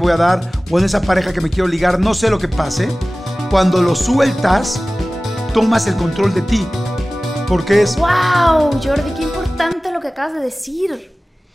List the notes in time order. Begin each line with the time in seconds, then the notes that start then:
0.04 B1, kick, snare, closed hi-hat
0.16 closed hi-hat, high tom
0.29 B2, closed hi-hat
0.41 B2, closed hi-hat
0.53 E2, kick, closed hi-hat
0.66 snare, closed hi-hat
0.78 E1, closed hi-hat, high tom
0.91 E1, closed hi-hat
1.03 E2, kick, snare, closed hi-hat
1.15 closed hi-hat
1.28 E1, closed hi-hat
1.40 E1, closed hi-hat
1.52 E2, kick, closed hi-hat
1.65 closed hi-hat
1.77 E1, closed hi-hat
1.90 E1, closed hi-hat
2.03 E2, kick, snare, closed hi-hat
2.15 closed hi-hat
2.27 E1, closed hi-hat, high tom
2.39 E1, closed hi-hat
2.52 B1 B3 D4 F#4 B4 D5 F#5 D6, kick, closed hi-hat, tambourine
2.64 D4, closed hi-hat, tambourine
2.77 B2 F#4, closed hi-hat, high tom, tambourine
2.89 B2 B4, closed hi-hat, tambourine
3.01 B1 F#4, kick, snare, closed hi-hat, tambourine
3.14 D4, closed hi-hat, tambourine
3.26 B2 B3 D4 F#4 B4, closed hi-hat, tambourine
3.39 B2 D4, closed hi-hat, tambourine
3.51 B1 B3, kick, closed hi-hat, tambourine
3.63 D4, closed hi-hat, tambourine
3.76 B2 F#4, closed hi-hat, tambourine
3.88 B2 B4, closed hi-hat, tambourine
4.01 B1 B3 D4 F#4 B4, kick, snare, closed hi-hat
4.13 D4, closed hi-hat, high tom, tambourine
4.25 B2 B3, closed hi-hat, tambourine
4.38 B2 D4, closed hi-hat, tambourine
4.50 A1 A3 B3 E4 A4 B4 E5 A5 E6, kick, closed hi-hat, tambourine
4.62 B3, snare, closed hi-hat, tambourine
4.75 A2 E4, closed hi-hat, high tom, tambourine
4.87 A2 A4, closed hi-hat, tambourine
4.99 A1 E4, kick, snare, closed hi-hat, tambourine
5.12 B3, closed hi-hat, tambourine
5.24 A2 A3 B3 E4 A4 B4, closed hi-hat, tambourine
5.37 A2 B3, closed hi-hat, tambourine
5.49 A1 A3, kick, closed hi-hat, tambourine
5.62 B3, closed hi-hat, tambourine
5.74 A2 E4, closed hi-hat, tambourine
5.87 A2 A4, closed hi-hat, tambourine
5.98 A1 B3 E4 A4 B4, kick, snare, closed hi-hat, tambourine
6.11 B3, closed hi-hat, tambourine
6.23 A2 A3, closed hi-hat, high tom, tambourine
6.36 A2 B3, closed hi-hat, tambourine
6.48 B1 B3 D4 F#4 B4 D5 F#5 D6, kick, closed hi-hat, tambourine
6.61 D4, closed hi-hat, tambourine
6.73 B2 F#4, closed hi-hat, high tom, tambourine
6.85 B2 B4, closed hi-hat, tambourine
6.98 B1 F#4, kick, snare, closed hi-hat, tambourine
7.11 D4, closed hi-hat, tambourine
7.23 B2 B3 D4 F#4 B4, closed hi-hat, tambourine
7.35 B2 D4, closed hi-hat, tambourine
7.47 B1 B3, kick, closed hi-hat, tambourine
7.60 D4, closed hi-hat, tambourine
7.72 B2 F#4, closed hi-hat, tambourine
7.85 B2 B4, closed hi-hat, tambourine
7.97 B1 B3 D4 F#4 B4, kick, snare, closed hi-hat, tambourine
8.10 D4, closed hi-hat, high tom, tambourine
8.22 B2 B3, closed hi-hat, tambourine
8.34 B2 D4, closed hi-hat, tambourine
8.46 E2 B3 E4 G4 B4 E5 G5 E6, kick, closed hi-hat, tambourine
8.59 E4, snare, closed hi-hat, tambourine
8.72 E1 G4, closed hi-hat, high tom, tambourine
8.84 E1 B4, kick, closed hi-hat, tambourine
8.96 E2 G4, kick, snare, closed hi-hat, tambourine
9.08 E4, closed hi-hat, tambourine
9.21 E1 B3 E4 G4 B4, closed hi-hat, tambourine
9.33 E1 E4, closed hi-hat, tambourine
9.46 E2 B3, kick, closed hi-hat, tambourine
9.58 E4, closed hi-hat, tambourine